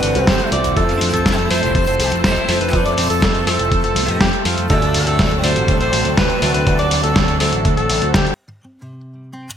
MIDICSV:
0, 0, Header, 1, 6, 480
1, 0, Start_track
1, 0, Tempo, 491803
1, 747, Time_signature, 4, 2, 24, 8
1, 8141, End_track
2, 0, Start_track
2, 0, Title_t, "Alto saxophone"
2, 0, Program_c, 0, 65
2, 0, Note_on_c, 0, 71, 89
2, 217, Note_off_c, 0, 71, 0
2, 268, Note_on_c, 0, 72, 83
2, 475, Note_off_c, 0, 72, 0
2, 508, Note_on_c, 0, 74, 80
2, 714, Note_off_c, 0, 74, 0
2, 748, Note_on_c, 0, 69, 99
2, 1058, Note_off_c, 0, 69, 0
2, 1106, Note_on_c, 0, 69, 90
2, 1417, Note_off_c, 0, 69, 0
2, 1468, Note_on_c, 0, 72, 93
2, 1778, Note_off_c, 0, 72, 0
2, 1826, Note_on_c, 0, 72, 89
2, 2137, Note_off_c, 0, 72, 0
2, 2187, Note_on_c, 0, 72, 94
2, 2497, Note_off_c, 0, 72, 0
2, 2544, Note_on_c, 0, 71, 89
2, 2753, Note_off_c, 0, 71, 0
2, 2785, Note_on_c, 0, 74, 85
2, 2993, Note_off_c, 0, 74, 0
2, 3027, Note_on_c, 0, 69, 93
2, 3337, Note_off_c, 0, 69, 0
2, 3386, Note_on_c, 0, 69, 91
2, 3697, Note_off_c, 0, 69, 0
2, 3746, Note_on_c, 0, 69, 94
2, 4057, Note_off_c, 0, 69, 0
2, 4105, Note_on_c, 0, 67, 86
2, 4313, Note_off_c, 0, 67, 0
2, 4347, Note_on_c, 0, 65, 81
2, 4554, Note_off_c, 0, 65, 0
2, 4586, Note_on_c, 0, 69, 100
2, 4897, Note_off_c, 0, 69, 0
2, 4946, Note_on_c, 0, 69, 97
2, 5257, Note_off_c, 0, 69, 0
2, 5306, Note_on_c, 0, 72, 89
2, 5617, Note_off_c, 0, 72, 0
2, 5667, Note_on_c, 0, 72, 92
2, 5978, Note_off_c, 0, 72, 0
2, 6025, Note_on_c, 0, 71, 90
2, 6337, Note_off_c, 0, 71, 0
2, 6385, Note_on_c, 0, 71, 90
2, 6593, Note_off_c, 0, 71, 0
2, 6626, Note_on_c, 0, 74, 88
2, 6833, Note_off_c, 0, 74, 0
2, 6865, Note_on_c, 0, 69, 95
2, 7177, Note_off_c, 0, 69, 0
2, 7224, Note_on_c, 0, 69, 93
2, 7536, Note_off_c, 0, 69, 0
2, 7584, Note_on_c, 0, 69, 95
2, 7896, Note_off_c, 0, 69, 0
2, 7943, Note_on_c, 0, 67, 89
2, 8141, Note_off_c, 0, 67, 0
2, 8141, End_track
3, 0, Start_track
3, 0, Title_t, "Grand piano"
3, 0, Program_c, 1, 0
3, 0, Note_on_c, 1, 48, 71
3, 0, Note_on_c, 1, 55, 66
3, 0, Note_on_c, 1, 60, 68
3, 0, Note_on_c, 1, 64, 69
3, 0, Note_on_c, 1, 69, 81
3, 123, Note_off_c, 1, 48, 0
3, 123, Note_off_c, 1, 55, 0
3, 123, Note_off_c, 1, 60, 0
3, 123, Note_off_c, 1, 69, 0
3, 124, Note_off_c, 1, 64, 0
3, 147, Note_on_c, 1, 48, 76
3, 148, Note_on_c, 1, 55, 73
3, 148, Note_on_c, 1, 60, 73
3, 148, Note_on_c, 1, 64, 73
3, 148, Note_on_c, 1, 69, 85
3, 478, Note_off_c, 1, 48, 0
3, 478, Note_off_c, 1, 55, 0
3, 478, Note_off_c, 1, 69, 0
3, 479, Note_off_c, 1, 60, 0
3, 479, Note_off_c, 1, 64, 0
3, 508, Note_on_c, 1, 55, 86
3, 508, Note_on_c, 1, 64, 78
3, 509, Note_on_c, 1, 60, 76
3, 509, Note_on_c, 1, 72, 98
3, 719, Note_off_c, 1, 55, 0
3, 719, Note_off_c, 1, 60, 0
3, 719, Note_off_c, 1, 64, 0
3, 719, Note_off_c, 1, 72, 0
3, 748, Note_on_c, 1, 65, 78
3, 749, Note_on_c, 1, 57, 85
3, 749, Note_on_c, 1, 60, 74
3, 749, Note_on_c, 1, 72, 91
3, 1439, Note_off_c, 1, 57, 0
3, 1439, Note_off_c, 1, 60, 0
3, 1439, Note_off_c, 1, 65, 0
3, 1439, Note_off_c, 1, 72, 0
3, 1468, Note_on_c, 1, 57, 73
3, 1468, Note_on_c, 1, 60, 69
3, 1468, Note_on_c, 1, 65, 67
3, 1469, Note_on_c, 1, 72, 79
3, 1629, Note_off_c, 1, 57, 0
3, 1629, Note_off_c, 1, 60, 0
3, 1629, Note_off_c, 1, 65, 0
3, 1629, Note_off_c, 1, 72, 0
3, 2427, Note_on_c, 1, 65, 85
3, 2427, Note_on_c, 1, 72, 105
3, 2428, Note_on_c, 1, 57, 95
3, 2428, Note_on_c, 1, 60, 87
3, 2589, Note_off_c, 1, 57, 0
3, 2589, Note_off_c, 1, 60, 0
3, 2589, Note_off_c, 1, 65, 0
3, 2589, Note_off_c, 1, 72, 0
3, 2667, Note_on_c, 1, 57, 86
3, 2667, Note_on_c, 1, 60, 84
3, 2667, Note_on_c, 1, 65, 82
3, 2667, Note_on_c, 1, 72, 95
3, 3358, Note_off_c, 1, 57, 0
3, 3358, Note_off_c, 1, 60, 0
3, 3358, Note_off_c, 1, 65, 0
3, 3358, Note_off_c, 1, 72, 0
3, 3387, Note_on_c, 1, 57, 71
3, 3387, Note_on_c, 1, 60, 68
3, 3387, Note_on_c, 1, 65, 65
3, 3388, Note_on_c, 1, 69, 82
3, 4558, Note_off_c, 1, 57, 0
3, 4558, Note_off_c, 1, 60, 0
3, 4558, Note_off_c, 1, 65, 0
3, 4558, Note_off_c, 1, 69, 0
3, 4587, Note_on_c, 1, 66, 77
3, 4588, Note_on_c, 1, 50, 83
3, 4588, Note_on_c, 1, 57, 80
3, 4588, Note_on_c, 1, 62, 77
3, 4588, Note_on_c, 1, 74, 92
3, 5278, Note_off_c, 1, 62, 0
3, 5278, Note_off_c, 1, 66, 0
3, 5278, Note_off_c, 1, 74, 0
3, 5279, Note_off_c, 1, 50, 0
3, 5279, Note_off_c, 1, 57, 0
3, 5308, Note_on_c, 1, 50, 74
3, 5308, Note_on_c, 1, 57, 69
3, 5308, Note_on_c, 1, 62, 68
3, 5308, Note_on_c, 1, 66, 70
3, 5308, Note_on_c, 1, 74, 82
3, 5469, Note_off_c, 1, 50, 0
3, 5469, Note_off_c, 1, 57, 0
3, 5469, Note_off_c, 1, 62, 0
3, 5469, Note_off_c, 1, 66, 0
3, 5469, Note_off_c, 1, 74, 0
3, 6268, Note_on_c, 1, 50, 91
3, 6268, Note_on_c, 1, 57, 89
3, 6268, Note_on_c, 1, 62, 88
3, 6268, Note_on_c, 1, 66, 87
3, 6268, Note_on_c, 1, 74, 104
3, 6429, Note_off_c, 1, 50, 0
3, 6429, Note_off_c, 1, 57, 0
3, 6429, Note_off_c, 1, 62, 0
3, 6429, Note_off_c, 1, 66, 0
3, 6429, Note_off_c, 1, 74, 0
3, 6508, Note_on_c, 1, 50, 86
3, 6508, Note_on_c, 1, 57, 83
3, 6508, Note_on_c, 1, 62, 81
3, 6508, Note_on_c, 1, 66, 81
3, 6508, Note_on_c, 1, 74, 97
3, 7198, Note_off_c, 1, 50, 0
3, 7198, Note_off_c, 1, 57, 0
3, 7199, Note_off_c, 1, 62, 0
3, 7199, Note_off_c, 1, 66, 0
3, 7199, Note_off_c, 1, 74, 0
3, 7228, Note_on_c, 1, 50, 76
3, 7228, Note_on_c, 1, 57, 70
3, 7228, Note_on_c, 1, 62, 70
3, 7228, Note_on_c, 1, 66, 67
3, 7228, Note_on_c, 1, 72, 82
3, 7803, Note_off_c, 1, 50, 0
3, 7803, Note_off_c, 1, 62, 0
3, 7803, Note_off_c, 1, 66, 0
3, 7803, Note_off_c, 1, 72, 0
3, 7804, Note_off_c, 1, 57, 0
3, 7827, Note_on_c, 1, 57, 75
3, 7828, Note_on_c, 1, 50, 79
3, 7828, Note_on_c, 1, 62, 75
3, 7828, Note_on_c, 1, 66, 73
3, 7828, Note_on_c, 1, 72, 92
3, 8141, Note_off_c, 1, 50, 0
3, 8141, Note_off_c, 1, 57, 0
3, 8141, Note_off_c, 1, 62, 0
3, 8141, Note_off_c, 1, 66, 0
3, 8141, Note_off_c, 1, 72, 0
3, 8141, End_track
4, 0, Start_track
4, 0, Title_t, "Analog synth pad"
4, 0, Program_c, 2, 89
4, 0, Note_on_c, 2, 52, 77
4, 0, Note_on_c, 2, 55, 68
4, 0, Note_on_c, 2, 60, 68
4, 0, Note_on_c, 2, 66, 83
4, 707, Note_off_c, 2, 55, 0
4, 708, Note_off_c, 2, 52, 0
4, 727, Note_off_c, 2, 66, 0
4, 747, Note_on_c, 2, 53, 75
4, 747, Note_on_c, 2, 57, 68
4, 747, Note_on_c, 2, 69, 80
4, 4547, Note_off_c, 2, 60, 0
4, 4548, Note_off_c, 2, 69, 0
4, 4549, Note_off_c, 2, 53, 0
4, 4587, Note_on_c, 2, 54, 75
4, 4587, Note_on_c, 2, 62, 68
4, 4587, Note_on_c, 2, 69, 84
4, 8141, Note_off_c, 2, 54, 0
4, 8141, Note_off_c, 2, 57, 0
4, 8141, Note_off_c, 2, 62, 0
4, 8141, Note_off_c, 2, 69, 0
4, 8141, End_track
5, 0, Start_track
5, 0, Title_t, "Picked electric bass"
5, 0, Program_c, 3, 34
5, 28, Note_on_c, 3, 31, 87
5, 127, Note_off_c, 3, 31, 0
5, 148, Note_on_c, 3, 36, 76
5, 248, Note_off_c, 3, 36, 0
5, 268, Note_on_c, 3, 31, 92
5, 367, Note_off_c, 3, 31, 0
5, 508, Note_on_c, 3, 36, 90
5, 608, Note_off_c, 3, 36, 0
5, 629, Note_on_c, 3, 36, 79
5, 728, Note_off_c, 3, 36, 0
5, 748, Note_on_c, 3, 41, 98
5, 848, Note_off_c, 3, 41, 0
5, 869, Note_on_c, 3, 41, 72
5, 968, Note_off_c, 3, 41, 0
5, 989, Note_on_c, 3, 41, 88
5, 1088, Note_off_c, 3, 41, 0
5, 1108, Note_on_c, 3, 41, 77
5, 1208, Note_off_c, 3, 41, 0
5, 1349, Note_on_c, 3, 41, 74
5, 1448, Note_off_c, 3, 41, 0
5, 1467, Note_on_c, 3, 41, 85
5, 1567, Note_off_c, 3, 41, 0
5, 1587, Note_on_c, 3, 29, 75
5, 1687, Note_off_c, 3, 29, 0
5, 1708, Note_on_c, 3, 41, 96
5, 1808, Note_off_c, 3, 41, 0
5, 1827, Note_on_c, 3, 29, 73
5, 1927, Note_off_c, 3, 29, 0
5, 1946, Note_on_c, 3, 36, 90
5, 2047, Note_off_c, 3, 36, 0
5, 2067, Note_on_c, 3, 41, 78
5, 2167, Note_off_c, 3, 41, 0
5, 2188, Note_on_c, 3, 41, 96
5, 2288, Note_off_c, 3, 41, 0
5, 2426, Note_on_c, 3, 41, 90
5, 2526, Note_off_c, 3, 41, 0
5, 2546, Note_on_c, 3, 41, 79
5, 2647, Note_off_c, 3, 41, 0
5, 2668, Note_on_c, 3, 41, 101
5, 2768, Note_off_c, 3, 41, 0
5, 2788, Note_on_c, 3, 41, 72
5, 2887, Note_off_c, 3, 41, 0
5, 2907, Note_on_c, 3, 41, 88
5, 3007, Note_off_c, 3, 41, 0
5, 3027, Note_on_c, 3, 41, 76
5, 3127, Note_off_c, 3, 41, 0
5, 3147, Note_on_c, 3, 41, 95
5, 3247, Note_off_c, 3, 41, 0
5, 3266, Note_on_c, 3, 41, 76
5, 3367, Note_off_c, 3, 41, 0
5, 3386, Note_on_c, 3, 41, 86
5, 3487, Note_off_c, 3, 41, 0
5, 3505, Note_on_c, 3, 29, 80
5, 3606, Note_off_c, 3, 29, 0
5, 3627, Note_on_c, 3, 41, 98
5, 3727, Note_off_c, 3, 41, 0
5, 3745, Note_on_c, 3, 29, 72
5, 3846, Note_off_c, 3, 29, 0
5, 3864, Note_on_c, 3, 36, 90
5, 3966, Note_off_c, 3, 36, 0
5, 3985, Note_on_c, 3, 41, 80
5, 4086, Note_off_c, 3, 41, 0
5, 4107, Note_on_c, 3, 41, 93
5, 4207, Note_off_c, 3, 41, 0
5, 4345, Note_on_c, 3, 41, 91
5, 4446, Note_off_c, 3, 41, 0
5, 4467, Note_on_c, 3, 41, 78
5, 4567, Note_off_c, 3, 41, 0
5, 4588, Note_on_c, 3, 38, 98
5, 4688, Note_off_c, 3, 38, 0
5, 4707, Note_on_c, 3, 38, 74
5, 4807, Note_off_c, 3, 38, 0
5, 4827, Note_on_c, 3, 38, 86
5, 4927, Note_off_c, 3, 38, 0
5, 4947, Note_on_c, 3, 38, 76
5, 5047, Note_off_c, 3, 38, 0
5, 5068, Note_on_c, 3, 38, 91
5, 5168, Note_off_c, 3, 38, 0
5, 5186, Note_on_c, 3, 38, 74
5, 5287, Note_off_c, 3, 38, 0
5, 5307, Note_on_c, 3, 38, 89
5, 5407, Note_off_c, 3, 38, 0
5, 5427, Note_on_c, 3, 33, 75
5, 5527, Note_off_c, 3, 33, 0
5, 5549, Note_on_c, 3, 38, 98
5, 5648, Note_off_c, 3, 38, 0
5, 5667, Note_on_c, 3, 33, 72
5, 5767, Note_off_c, 3, 33, 0
5, 5786, Note_on_c, 3, 33, 90
5, 5887, Note_off_c, 3, 33, 0
5, 5906, Note_on_c, 3, 38, 78
5, 6007, Note_off_c, 3, 38, 0
5, 6028, Note_on_c, 3, 38, 93
5, 6128, Note_off_c, 3, 38, 0
5, 6266, Note_on_c, 3, 38, 90
5, 6367, Note_off_c, 3, 38, 0
5, 6386, Note_on_c, 3, 38, 77
5, 6487, Note_off_c, 3, 38, 0
5, 6507, Note_on_c, 3, 38, 98
5, 6607, Note_off_c, 3, 38, 0
5, 6627, Note_on_c, 3, 38, 71
5, 6727, Note_off_c, 3, 38, 0
5, 6747, Note_on_c, 3, 38, 87
5, 6847, Note_off_c, 3, 38, 0
5, 6867, Note_on_c, 3, 38, 78
5, 6967, Note_off_c, 3, 38, 0
5, 6987, Note_on_c, 3, 38, 100
5, 7087, Note_off_c, 3, 38, 0
5, 7106, Note_on_c, 3, 38, 75
5, 7207, Note_off_c, 3, 38, 0
5, 7226, Note_on_c, 3, 38, 93
5, 7327, Note_off_c, 3, 38, 0
5, 7346, Note_on_c, 3, 33, 80
5, 7447, Note_off_c, 3, 33, 0
5, 7468, Note_on_c, 3, 38, 98
5, 7568, Note_off_c, 3, 38, 0
5, 7585, Note_on_c, 3, 33, 69
5, 7686, Note_off_c, 3, 33, 0
5, 7706, Note_on_c, 3, 33, 92
5, 7807, Note_off_c, 3, 33, 0
5, 7826, Note_on_c, 3, 38, 79
5, 7926, Note_off_c, 3, 38, 0
5, 7947, Note_on_c, 3, 38, 98
5, 8047, Note_off_c, 3, 38, 0
5, 8141, End_track
6, 0, Start_track
6, 0, Title_t, "Drums"
6, 27, Note_on_c, 9, 42, 86
6, 124, Note_off_c, 9, 42, 0
6, 147, Note_on_c, 9, 42, 36
6, 245, Note_off_c, 9, 42, 0
6, 267, Note_on_c, 9, 38, 116
6, 267, Note_on_c, 9, 42, 57
6, 268, Note_on_c, 9, 36, 115
6, 364, Note_off_c, 9, 38, 0
6, 364, Note_off_c, 9, 42, 0
6, 365, Note_off_c, 9, 36, 0
6, 387, Note_on_c, 9, 42, 36
6, 485, Note_off_c, 9, 42, 0
6, 507, Note_on_c, 9, 42, 87
6, 605, Note_off_c, 9, 42, 0
6, 627, Note_on_c, 9, 42, 36
6, 725, Note_off_c, 9, 42, 0
6, 747, Note_on_c, 9, 42, 60
6, 748, Note_on_c, 9, 36, 109
6, 845, Note_off_c, 9, 36, 0
6, 845, Note_off_c, 9, 42, 0
6, 868, Note_on_c, 9, 42, 36
6, 966, Note_off_c, 9, 42, 0
6, 988, Note_on_c, 9, 46, 109
6, 1085, Note_off_c, 9, 46, 0
6, 1109, Note_on_c, 9, 42, 36
6, 1206, Note_off_c, 9, 42, 0
6, 1228, Note_on_c, 9, 36, 127
6, 1228, Note_on_c, 9, 38, 117
6, 1228, Note_on_c, 9, 42, 60
6, 1325, Note_off_c, 9, 36, 0
6, 1326, Note_off_c, 9, 38, 0
6, 1326, Note_off_c, 9, 42, 0
6, 1349, Note_on_c, 9, 42, 36
6, 1446, Note_off_c, 9, 42, 0
6, 1469, Note_on_c, 9, 46, 104
6, 1567, Note_off_c, 9, 46, 0
6, 1590, Note_on_c, 9, 42, 35
6, 1687, Note_off_c, 9, 42, 0
6, 1708, Note_on_c, 9, 36, 113
6, 1709, Note_on_c, 9, 42, 62
6, 1805, Note_off_c, 9, 36, 0
6, 1807, Note_off_c, 9, 42, 0
6, 1828, Note_on_c, 9, 42, 37
6, 1926, Note_off_c, 9, 42, 0
6, 1948, Note_on_c, 9, 46, 101
6, 2046, Note_off_c, 9, 46, 0
6, 2067, Note_on_c, 9, 42, 36
6, 2165, Note_off_c, 9, 42, 0
6, 2187, Note_on_c, 9, 36, 121
6, 2187, Note_on_c, 9, 38, 112
6, 2187, Note_on_c, 9, 42, 59
6, 2285, Note_off_c, 9, 36, 0
6, 2285, Note_off_c, 9, 38, 0
6, 2285, Note_off_c, 9, 42, 0
6, 2307, Note_on_c, 9, 42, 36
6, 2404, Note_off_c, 9, 42, 0
6, 2426, Note_on_c, 9, 46, 104
6, 2524, Note_off_c, 9, 46, 0
6, 2547, Note_on_c, 9, 42, 37
6, 2644, Note_off_c, 9, 42, 0
6, 2667, Note_on_c, 9, 36, 111
6, 2667, Note_on_c, 9, 42, 64
6, 2764, Note_off_c, 9, 42, 0
6, 2765, Note_off_c, 9, 36, 0
6, 2787, Note_on_c, 9, 42, 37
6, 2885, Note_off_c, 9, 42, 0
6, 2906, Note_on_c, 9, 46, 107
6, 3003, Note_off_c, 9, 46, 0
6, 3027, Note_on_c, 9, 42, 38
6, 3124, Note_off_c, 9, 42, 0
6, 3146, Note_on_c, 9, 38, 109
6, 3146, Note_on_c, 9, 42, 63
6, 3147, Note_on_c, 9, 36, 123
6, 3243, Note_off_c, 9, 38, 0
6, 3243, Note_off_c, 9, 42, 0
6, 3244, Note_off_c, 9, 36, 0
6, 3267, Note_on_c, 9, 42, 37
6, 3364, Note_off_c, 9, 42, 0
6, 3388, Note_on_c, 9, 46, 111
6, 3485, Note_off_c, 9, 46, 0
6, 3508, Note_on_c, 9, 42, 38
6, 3605, Note_off_c, 9, 42, 0
6, 3627, Note_on_c, 9, 36, 108
6, 3627, Note_on_c, 9, 42, 64
6, 3725, Note_off_c, 9, 36, 0
6, 3725, Note_off_c, 9, 42, 0
6, 3746, Note_on_c, 9, 42, 40
6, 3844, Note_off_c, 9, 42, 0
6, 3866, Note_on_c, 9, 46, 104
6, 3964, Note_off_c, 9, 46, 0
6, 3986, Note_on_c, 9, 42, 39
6, 4083, Note_off_c, 9, 42, 0
6, 4105, Note_on_c, 9, 38, 115
6, 4105, Note_on_c, 9, 42, 62
6, 4107, Note_on_c, 9, 36, 110
6, 4203, Note_off_c, 9, 38, 0
6, 4203, Note_off_c, 9, 42, 0
6, 4205, Note_off_c, 9, 36, 0
6, 4225, Note_on_c, 9, 42, 39
6, 4323, Note_off_c, 9, 42, 0
6, 4346, Note_on_c, 9, 46, 110
6, 4444, Note_off_c, 9, 46, 0
6, 4467, Note_on_c, 9, 42, 37
6, 4564, Note_off_c, 9, 42, 0
6, 4586, Note_on_c, 9, 42, 63
6, 4588, Note_on_c, 9, 36, 108
6, 4684, Note_off_c, 9, 42, 0
6, 4685, Note_off_c, 9, 36, 0
6, 4706, Note_on_c, 9, 42, 40
6, 4804, Note_off_c, 9, 42, 0
6, 4825, Note_on_c, 9, 46, 110
6, 4923, Note_off_c, 9, 46, 0
6, 4947, Note_on_c, 9, 42, 39
6, 5044, Note_off_c, 9, 42, 0
6, 5066, Note_on_c, 9, 38, 111
6, 5066, Note_on_c, 9, 42, 66
6, 5068, Note_on_c, 9, 36, 119
6, 5164, Note_off_c, 9, 38, 0
6, 5164, Note_off_c, 9, 42, 0
6, 5165, Note_off_c, 9, 36, 0
6, 5186, Note_on_c, 9, 42, 38
6, 5284, Note_off_c, 9, 42, 0
6, 5306, Note_on_c, 9, 46, 110
6, 5404, Note_off_c, 9, 46, 0
6, 5426, Note_on_c, 9, 42, 40
6, 5524, Note_off_c, 9, 42, 0
6, 5546, Note_on_c, 9, 42, 65
6, 5548, Note_on_c, 9, 36, 107
6, 5644, Note_off_c, 9, 42, 0
6, 5645, Note_off_c, 9, 36, 0
6, 5667, Note_on_c, 9, 42, 39
6, 5764, Note_off_c, 9, 42, 0
6, 5787, Note_on_c, 9, 46, 111
6, 5884, Note_off_c, 9, 46, 0
6, 5906, Note_on_c, 9, 42, 38
6, 6004, Note_off_c, 9, 42, 0
6, 6026, Note_on_c, 9, 38, 110
6, 6026, Note_on_c, 9, 42, 63
6, 6027, Note_on_c, 9, 36, 108
6, 6124, Note_off_c, 9, 38, 0
6, 6124, Note_off_c, 9, 42, 0
6, 6125, Note_off_c, 9, 36, 0
6, 6146, Note_on_c, 9, 42, 39
6, 6244, Note_off_c, 9, 42, 0
6, 6267, Note_on_c, 9, 46, 110
6, 6364, Note_off_c, 9, 46, 0
6, 6387, Note_on_c, 9, 42, 41
6, 6485, Note_off_c, 9, 42, 0
6, 6507, Note_on_c, 9, 36, 116
6, 6507, Note_on_c, 9, 42, 66
6, 6605, Note_off_c, 9, 36, 0
6, 6605, Note_off_c, 9, 42, 0
6, 6627, Note_on_c, 9, 42, 39
6, 6725, Note_off_c, 9, 42, 0
6, 6746, Note_on_c, 9, 46, 110
6, 6844, Note_off_c, 9, 46, 0
6, 6866, Note_on_c, 9, 42, 39
6, 6964, Note_off_c, 9, 42, 0
6, 6986, Note_on_c, 9, 38, 114
6, 6986, Note_on_c, 9, 42, 66
6, 6987, Note_on_c, 9, 36, 120
6, 7084, Note_off_c, 9, 36, 0
6, 7084, Note_off_c, 9, 38, 0
6, 7084, Note_off_c, 9, 42, 0
6, 7107, Note_on_c, 9, 42, 39
6, 7204, Note_off_c, 9, 42, 0
6, 7225, Note_on_c, 9, 46, 107
6, 7322, Note_off_c, 9, 46, 0
6, 7346, Note_on_c, 9, 42, 41
6, 7443, Note_off_c, 9, 42, 0
6, 7466, Note_on_c, 9, 42, 67
6, 7467, Note_on_c, 9, 36, 108
6, 7564, Note_off_c, 9, 36, 0
6, 7564, Note_off_c, 9, 42, 0
6, 7587, Note_on_c, 9, 42, 39
6, 7684, Note_off_c, 9, 42, 0
6, 7706, Note_on_c, 9, 46, 102
6, 7803, Note_off_c, 9, 46, 0
6, 7826, Note_on_c, 9, 42, 40
6, 7923, Note_off_c, 9, 42, 0
6, 7946, Note_on_c, 9, 38, 105
6, 7946, Note_on_c, 9, 42, 68
6, 7947, Note_on_c, 9, 36, 113
6, 8043, Note_off_c, 9, 38, 0
6, 8043, Note_off_c, 9, 42, 0
6, 8044, Note_off_c, 9, 36, 0
6, 8067, Note_on_c, 9, 42, 40
6, 8141, Note_off_c, 9, 42, 0
6, 8141, End_track
0, 0, End_of_file